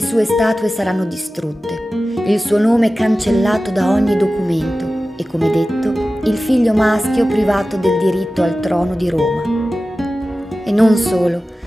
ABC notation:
X:1
M:7/4
L:1/8
Q:1/4=112
K:Ebdor
V:1 name="Nylon-string guitar"
D B2 E2 z B B, G D2 G B, G | C A2 C2 z A C A E2 A C A | D B2 E2 z B B, G D2 G B, G |]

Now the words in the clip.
sue statue saranno distrutte, il suo nome cancellato da ogni documento e, come detto, il figlio maschio privato del diritto al trono di Roma. E non solo,